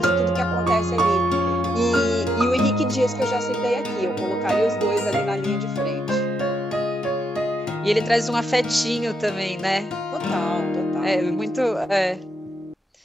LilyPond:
<<
  \new Staff \with { instrumentName = "Upright piano" } { \time 4/4 \key ees \mixolydian \tempo 4 = 94 f'''4 des'''8 des'''4. f'''8. ees'''16~ | ees'''2. ees''4 | f''4 des''8 c''8 des''8 ees''8 des''8 ees''8~ | ees''2. r4 |
r1 | }
  \new Staff \with { instrumentName = "Nylon-string guitar" } { \time 4/4 \key ees \mixolydian des''8 r16 ees''8 r16 des''16 r8 c''16 r16 bes'16 aes'16 r16 bes'16 r16 | ees''8 r16 f''8 r16 ees''16 r8 ces''16 r16 bes'16 aes'16 r16 bes'16 r16 | r1 | r1 |
r1 | }
  \new Staff \with { instrumentName = "Steel-string acoustic guitar" } { \time 4/4 \key ees \mixolydian f8 f'8 aes'8 f'8 des'8 f'8 des'8 aes'8 | aes,8 ees'8 bes'8 ees'8 ces'8 ees'8 ces'8 aes'16 bes'16 | des8 aes8 f'8 aes8 f'8 aes'8 f'8 aes'8 | ees8 bes8 ees'8 bes8 ees'8 f'8 ees'8 f'8 |
<ees g bes ees' f'>1 | }
  \new Staff \with { instrumentName = "Tonewheel organ" } { \time 4/4 \key ees \mixolydian <f, f aes des' aes'>1 | <aes, ces' ees' bes'>1 | r1 | r1 |
r1 | }
>>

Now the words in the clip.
de tudo que acontece ali. E, e o Henrique Dias que eu já citei aqui, eu colocaria os dois ali na linha de frente. E ele traz um afetinho também, né? Total, total. É muito. É...